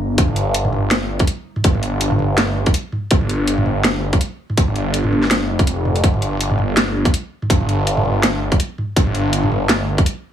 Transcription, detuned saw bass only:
0, 0, Header, 1, 2, 480
1, 0, Start_track
1, 0, Tempo, 365854
1, 241, Time_signature, 4, 2, 24, 8
1, 13541, End_track
2, 0, Start_track
2, 0, Title_t, "Detuned saw bass"
2, 0, Program_c, 0, 39
2, 0, Note_on_c, 0, 31, 85
2, 217, Note_off_c, 0, 31, 0
2, 240, Note_on_c, 0, 31, 101
2, 1667, Note_off_c, 0, 31, 0
2, 2157, Note_on_c, 0, 31, 105
2, 3585, Note_off_c, 0, 31, 0
2, 4083, Note_on_c, 0, 31, 101
2, 5508, Note_off_c, 0, 31, 0
2, 6003, Note_on_c, 0, 31, 100
2, 7200, Note_on_c, 0, 29, 96
2, 7220, Note_off_c, 0, 31, 0
2, 7907, Note_off_c, 0, 29, 0
2, 7918, Note_on_c, 0, 31, 103
2, 9346, Note_off_c, 0, 31, 0
2, 9838, Note_on_c, 0, 31, 100
2, 11266, Note_off_c, 0, 31, 0
2, 11760, Note_on_c, 0, 31, 100
2, 13187, Note_off_c, 0, 31, 0
2, 13541, End_track
0, 0, End_of_file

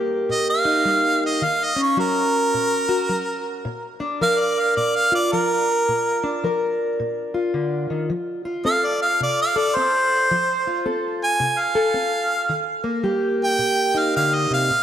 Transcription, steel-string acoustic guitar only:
0, 0, Header, 1, 2, 480
1, 0, Start_track
1, 0, Tempo, 557621
1, 1215, Time_signature, 4, 2, 24, 8
1, 5530, Tempo, 550964
1, 12850, End_track
2, 0, Start_track
2, 0, Title_t, "Steel-string acoustic guitar"
2, 0, Program_c, 0, 25
2, 0, Note_on_c, 0, 55, 63
2, 0, Note_on_c, 0, 58, 55
2, 0, Note_on_c, 0, 67, 63
2, 214, Note_off_c, 0, 55, 0
2, 250, Note_on_c, 0, 46, 60
2, 560, Note_on_c, 0, 63, 60
2, 696, Note_off_c, 0, 46, 0
2, 733, Note_on_c, 0, 55, 64
2, 1178, Note_off_c, 0, 55, 0
2, 1198, Note_off_c, 0, 63, 0
2, 1217, Note_off_c, 0, 67, 0
2, 1218, Note_on_c, 0, 51, 73
2, 1513, Note_off_c, 0, 58, 0
2, 1516, Note_on_c, 0, 61, 58
2, 1661, Note_off_c, 0, 51, 0
2, 1694, Note_on_c, 0, 54, 62
2, 1699, Note_on_c, 0, 66, 60
2, 2139, Note_off_c, 0, 54, 0
2, 2187, Note_on_c, 0, 46, 69
2, 2475, Note_off_c, 0, 66, 0
2, 2485, Note_on_c, 0, 66, 60
2, 2626, Note_off_c, 0, 46, 0
2, 2660, Note_on_c, 0, 54, 63
2, 3102, Note_off_c, 0, 54, 0
2, 3118, Note_off_c, 0, 61, 0
2, 3122, Note_off_c, 0, 66, 0
2, 3141, Note_on_c, 0, 46, 80
2, 3443, Note_on_c, 0, 62, 60
2, 3582, Note_off_c, 0, 46, 0
2, 3626, Note_on_c, 0, 53, 65
2, 3630, Note_on_c, 0, 70, 65
2, 4064, Note_off_c, 0, 53, 0
2, 4105, Note_on_c, 0, 46, 64
2, 4405, Note_on_c, 0, 65, 55
2, 4543, Note_off_c, 0, 46, 0
2, 4587, Note_on_c, 0, 53, 59
2, 5022, Note_off_c, 0, 53, 0
2, 5036, Note_off_c, 0, 62, 0
2, 5037, Note_off_c, 0, 70, 0
2, 5065, Note_on_c, 0, 46, 72
2, 5367, Note_on_c, 0, 62, 57
2, 5500, Note_off_c, 0, 46, 0
2, 5541, Note_on_c, 0, 53, 62
2, 5547, Note_on_c, 0, 70, 61
2, 5982, Note_off_c, 0, 53, 0
2, 6028, Note_on_c, 0, 46, 68
2, 6326, Note_off_c, 0, 65, 0
2, 6330, Note_on_c, 0, 65, 52
2, 6465, Note_off_c, 0, 46, 0
2, 6500, Note_on_c, 0, 50, 59
2, 6794, Note_off_c, 0, 50, 0
2, 6817, Note_on_c, 0, 51, 60
2, 6961, Note_off_c, 0, 70, 0
2, 6964, Note_off_c, 0, 62, 0
2, 6987, Note_on_c, 0, 53, 76
2, 6989, Note_off_c, 0, 51, 0
2, 7292, Note_off_c, 0, 65, 0
2, 7296, Note_on_c, 0, 65, 58
2, 7425, Note_off_c, 0, 53, 0
2, 7467, Note_on_c, 0, 60, 59
2, 7475, Note_on_c, 0, 69, 62
2, 7905, Note_off_c, 0, 60, 0
2, 7951, Note_on_c, 0, 48, 64
2, 8242, Note_off_c, 0, 69, 0
2, 8260, Note_on_c, 0, 69, 64
2, 8388, Note_off_c, 0, 48, 0
2, 8439, Note_on_c, 0, 60, 59
2, 8871, Note_off_c, 0, 60, 0
2, 8887, Note_off_c, 0, 65, 0
2, 8888, Note_off_c, 0, 69, 0
2, 8916, Note_on_c, 0, 53, 74
2, 9230, Note_on_c, 0, 65, 57
2, 9349, Note_off_c, 0, 53, 0
2, 9390, Note_on_c, 0, 60, 62
2, 9394, Note_on_c, 0, 69, 68
2, 9826, Note_off_c, 0, 60, 0
2, 9863, Note_on_c, 0, 48, 68
2, 10160, Note_off_c, 0, 69, 0
2, 10171, Note_on_c, 0, 69, 69
2, 10302, Note_off_c, 0, 48, 0
2, 10335, Note_on_c, 0, 60, 59
2, 10777, Note_off_c, 0, 60, 0
2, 10802, Note_off_c, 0, 69, 0
2, 10811, Note_off_c, 0, 65, 0
2, 10816, Note_on_c, 0, 51, 71
2, 11117, Note_on_c, 0, 58, 60
2, 11258, Note_off_c, 0, 51, 0
2, 11288, Note_on_c, 0, 55, 63
2, 11292, Note_on_c, 0, 67, 62
2, 11734, Note_off_c, 0, 55, 0
2, 11768, Note_on_c, 0, 46, 64
2, 12081, Note_on_c, 0, 63, 55
2, 12213, Note_off_c, 0, 46, 0
2, 12273, Note_on_c, 0, 50, 60
2, 12558, Note_off_c, 0, 50, 0
2, 12569, Note_on_c, 0, 48, 63
2, 12716, Note_off_c, 0, 63, 0
2, 12730, Note_off_c, 0, 67, 0
2, 12742, Note_off_c, 0, 48, 0
2, 12744, Note_on_c, 0, 46, 73
2, 12850, Note_off_c, 0, 46, 0
2, 12850, Note_off_c, 0, 58, 0
2, 12850, End_track
0, 0, End_of_file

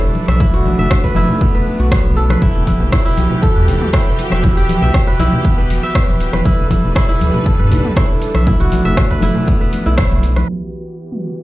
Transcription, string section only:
0, 0, Header, 1, 2, 480
1, 0, Start_track
1, 0, Key_signature, 1, "minor"
1, 0, Tempo, 504202
1, 384, Time_signature, 4, 2, 24, 8
1, 10881, End_track
2, 0, Start_track
2, 0, Title_t, "String section"
2, 0, Program_c, 0, 48
2, 0, Note_on_c, 0, 55, 85
2, 0, Note_on_c, 0, 62, 79
2, 0, Note_on_c, 0, 69, 78
2, 0, Note_on_c, 0, 71, 92
2, 363, Note_off_c, 0, 55, 0
2, 364, Note_off_c, 0, 69, 0
2, 364, Note_off_c, 0, 71, 0
2, 379, Note_on_c, 0, 59, 76
2, 381, Note_on_c, 0, 57, 82
2, 2264, Note_off_c, 0, 62, 0
2, 2283, Note_off_c, 0, 57, 0
2, 2299, Note_on_c, 0, 67, 94
2, 2301, Note_on_c, 0, 52, 82
2, 2303, Note_on_c, 0, 66, 77
2, 6103, Note_off_c, 0, 59, 0
2, 6103, Note_off_c, 0, 67, 0
2, 6104, Note_off_c, 0, 52, 0
2, 6105, Note_off_c, 0, 66, 0
2, 6142, Note_on_c, 0, 69, 77
2, 6144, Note_on_c, 0, 71, 90
2, 6145, Note_on_c, 0, 55, 86
2, 6145, Note_on_c, 0, 62, 77
2, 8044, Note_off_c, 0, 69, 0
2, 8044, Note_off_c, 0, 71, 0
2, 8045, Note_off_c, 0, 55, 0
2, 8062, Note_on_c, 0, 57, 84
2, 8063, Note_on_c, 0, 59, 77
2, 9946, Note_off_c, 0, 62, 0
2, 9963, Note_off_c, 0, 57, 0
2, 9964, Note_off_c, 0, 59, 0
2, 9981, Note_on_c, 0, 52, 77
2, 9981, Note_on_c, 0, 59, 69
2, 9981, Note_on_c, 0, 66, 69
2, 9981, Note_on_c, 0, 67, 83
2, 10881, Note_off_c, 0, 52, 0
2, 10881, Note_off_c, 0, 59, 0
2, 10881, Note_off_c, 0, 66, 0
2, 10881, Note_off_c, 0, 67, 0
2, 10881, End_track
0, 0, End_of_file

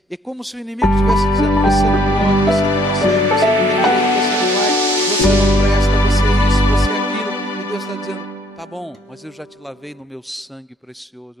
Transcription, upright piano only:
0, 0, Header, 1, 2, 480
1, 0, Start_track
1, 0, Key_signature, 1, "major"
1, 0, Tempo, 550459
1, 726, Time_signature, 4, 2, 24, 8
1, 9875, End_track
2, 0, Start_track
2, 0, Title_t, "Upright piano"
2, 0, Program_c, 0, 0
2, 726, Note_on_c, 0, 55, 88
2, 881, Control_c, 0, 64, 127
2, 954, Note_off_c, 0, 55, 0
2, 1205, Note_on_c, 0, 62, 65
2, 1433, Note_off_c, 0, 62, 0
2, 1446, Note_on_c, 0, 55, 67
2, 1673, Note_off_c, 0, 55, 0
2, 1687, Note_on_c, 0, 67, 78
2, 1914, Note_off_c, 0, 67, 0
2, 1925, Note_on_c, 0, 55, 67
2, 2153, Note_off_c, 0, 55, 0
2, 2167, Note_on_c, 0, 71, 68
2, 2394, Note_off_c, 0, 71, 0
2, 2647, Note_on_c, 0, 54, 77
2, 2656, Control_c, 0, 64, 0
2, 2791, Control_c, 0, 64, 127
2, 2874, Note_off_c, 0, 54, 0
2, 2885, Note_on_c, 0, 69, 89
2, 3022, Note_off_c, 0, 69, 0
2, 3126, Note_on_c, 0, 54, 73
2, 3354, Note_off_c, 0, 54, 0
2, 3366, Note_on_c, 0, 59, 68
2, 3594, Note_off_c, 0, 59, 0
2, 3847, Note_on_c, 0, 54, 76
2, 4074, Note_off_c, 0, 54, 0
2, 4081, Note_on_c, 0, 62, 71
2, 4311, Note_off_c, 0, 62, 0
2, 4327, Note_on_c, 0, 54, 68
2, 4554, Note_off_c, 0, 54, 0
2, 4565, Note_on_c, 0, 55, 90
2, 4578, Control_c, 0, 64, 0
2, 4706, Control_c, 0, 64, 127
2, 4788, Note_off_c, 0, 55, 0
2, 8677, Control_c, 0, 64, 0
2, 9875, End_track
0, 0, End_of_file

